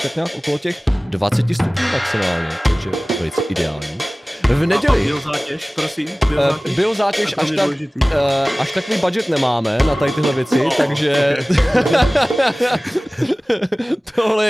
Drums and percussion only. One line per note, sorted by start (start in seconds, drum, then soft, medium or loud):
0.25 closed hi-hat soft
0.43 closed hi-hat medium
0.70 closed hi-hat soft
0.87 kick loud
0.87 high tom soft
1.32 mid tom medium
1.60 floor tom medium
1.76 crash medium
2.05 closed hi-hat soft
2.22 closed hi-hat medium
2.50 closed hi-hat soft
2.65 kick loud
2.65 cross-stick loud
2.65 closed hi-hat medium
2.93 closed hi-hat medium
2.93 high bongo medium
3.09 closed hi-hat medium
3.09 low bongo medium
3.38 closed hi-hat soft
3.38 high bongo medium
3.56 closed hi-hat loud
3.81 closed hi-hat medium
4.00 closed hi-hat medium
4.00 high bongo medium
4.26 closed hi-hat soft
4.44 kick loud
4.44 cross-stick loud
4.44 closed hi-hat medium
4.72 closed hi-hat medium
4.72 high bongo medium
4.87 kick medium
4.87 cross-stick medium
4.87 open hi-hat medium
4.87 low bongo medium
5.15 closed hi-hat soft
5.15 high bongo medium
5.33 closed hi-hat medium
5.61 closed hi-hat soft
5.78 closed hi-hat medium
6.06 closed hi-hat soft
6.21 kick loud
6.21 cross-stick loud
6.21 closed hi-hat medium
6.50 closed hi-hat medium
6.50 high bongo medium
6.66 open hi-hat medium
6.66 low bongo medium
6.94 closed hi-hat soft
6.94 high bongo medium
7.13 closed hi-hat loud
7.39 closed hi-hat medium
7.57 closed hi-hat medium
7.57 high bongo medium
8.01 kick loud
8.01 cross-stick loud
8.01 closed hi-hat medium
8.29 closed hi-hat medium
8.29 high bongo medium
8.45 cross-stick medium
8.45 open hi-hat medium
8.45 low bongo medium
8.73 high bongo medium
8.91 closed hi-hat medium
9.19 closed hi-hat soft
9.36 closed hi-hat medium
9.64 closed hi-hat soft
9.79 kick loud
9.79 cross-stick loud
9.79 closed hi-hat medium
10.07 closed hi-hat medium
10.07 high bongo soft
10.23 closed hi-hat medium
10.23 low bongo medium
10.52 closed hi-hat soft
10.52 high bongo medium
10.70 closed hi-hat loud
10.96 closed hi-hat soft
11.14 closed hi-hat medium
11.14 high bongo soft
11.40 closed hi-hat soft
11.58 kick loud
11.58 cross-stick loud
11.58 closed hi-hat medium
11.86 closed hi-hat medium
11.86 high bongo medium
12.02 kick medium
12.02 cross-stick medium
12.02 open hi-hat medium
12.02 low bongo medium
12.30 high bongo medium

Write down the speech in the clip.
tak nějak okolo těch 20 stupňů maximálně, takže velice ideální. V A, a neděli biozátěž, prosím, biozátěž. biozátěž To je až tak důležitý. Uh, až takový budget nemáme na tady tyhle věci, No, takže tohle